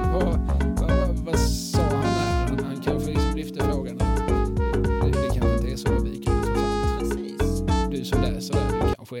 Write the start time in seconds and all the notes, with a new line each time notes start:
Already playing: F#3 A#3 C#4 F#4 G#4
0.04 kick, shaker
0.20 G#1 F#3 A#3 C#4 G#4, cross-stick, shaker
0.32 kick, shaker
0.49 C#2, shaker
0.60 F#3 A#3 C#4 G#4, cross-stick, shaker
0.77 G#1, shaker
0.88 A#1 F3 A#3 C#4 G#4 C#5, kick, shaker
1.05 shaker
1.17 shaker
1.33 A#1 F3 A#3 C#4 G#4 A#4, kick, cross-stick, mid tom, shaker
1.46 shaker
1.62 shaker
1.73 G#1 F3 A#3 C#4 G#4, kick, open hi-hat, shaker
1.90 G#4, cross-stick, shaker
2.02 F3 A#3 C#4 F4 G#4, shaker
2.19 shaker
2.30 A#1, kick, shaker
2.47 F3 A#3 C#4 G#4, shaker
2.58 cross-stick, shaker
2.76 shaker
2.87 F1 F#3 C#4 D#4 A4, cross-stick, shaker
3.03 shaker
3.15 F#3 C#4 D#4 A4, kick, shaker
3.31 shaker
3.43 shaker
3.60 F1 F#3 C#4 D#4 G#4 A4, kick, cross-stick, mid tom, shaker
3.73 shaker
3.88 shaker
4.00 A1 F#3 C#4 D#4 A4, kick, open hi-hat, shaker
4.16 A4, cross-stick, shaker
4.28 G#1 G#3 C#4 F#4 G#4 A#4, kick, shaker
4.45 shaker
4.57 A#4, kick, shaker
4.73 G#1 G#3 C#4 F#4 A#4, cross-stick, shaker
4.84 A#4, kick, cross-stick, shaker
5.01 C#2 G#3 C#4 F#4 A#4, mid tom, shaker
5.13 C#5, cross-stick, open hi-hat, shaker
5.29 G#1, shaker
5.42 A#1 G#3 C#4 F4 A#4 C#5, kick, shaker
5.57 shaker
5.69 shaker
5.86 A#1 G#3 C#4 F4 A#4, kick, cross-stick, mid tom, shaker
5.99 shaker
6.15 shaker
6.26 G#1 G#3 C#4 F4 G#4 A#4, kick, open hi-hat, shaker
6.43 A#4, cross-stick, shaker
6.55 G#3 C#4 F4 G#4 A#4, shaker
6.71 shaker
6.83 A#1, kick, shaker
6.99 G#3 C#4 F4 A#4, shaker
7.11 cross-stick, shaker
7.28 shaker
7.40 F1 F#3 C#4 D#4 A4, cross-stick, shaker
7.56 shaker
7.68 F#3 C#4 D#4 A4, kick, shaker
7.84 shaker
7.96 shaker
8.12 F1 F#3 C#4 D#4 F4 A4, cross-stick, mid tom, shaker
8.25 shaker
8.41 shaker
8.52 A1 F#3 C#4 D#4 G#4 A4, kick, open hi-hat, shaker
8.69 A4, cross-stick, shaker
8.81 G#1 G#3 C#4 F#4 G#4 A#4, kick, shaker